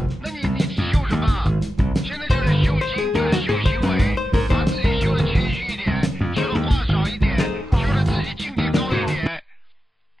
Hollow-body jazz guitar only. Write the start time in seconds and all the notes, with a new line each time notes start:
Already playing: C5
2.30 C5
2.47 B4
2.81 C5
2.98 G#4
3.15 A#4
3.33 F#4
3.49 G#4
3.66 C5
3.82 B4
4.17 C5
4.34 A#4
4.50 C5
4.84 A#4
6.37 A3 D#4 G#4 C5
7.39 A3 D#4 G#4 C5
8.74 A#3 D#4 F#4 D5
8.91 A#3 D#4 F#4 C5